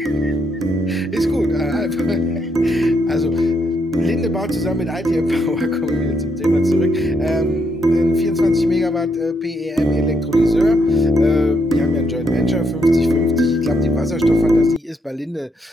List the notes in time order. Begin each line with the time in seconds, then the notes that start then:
0.05 D2 D4
0.61 F#2 D4
1.15 D2 E4
1.44 D4
1.72 B3
1.98 E2 D4
2.54 B1 E4
2.83 E4
3.09 E2
3.38 E4
3.93 E2 D4
4.49 B1 D4
5.04 E2 E4
5.33 D4
5.60 B3
5.88 D2 D4
6.43 F#2 E4
6.72 F#4
6.99 D2
7.28 F#4
7.82 E2 E4
8.38 B1 E4
9.77 D2 D4
10.32 A1 E4
10.61 E4
10.87 D2
11.16 E4
11.71 E2 D4
12.26 B1 D4
12.82 E2 E4
13.11 D4
13.38 B3
13.65 D2 D4
14.21 A1 E4
14.49 E4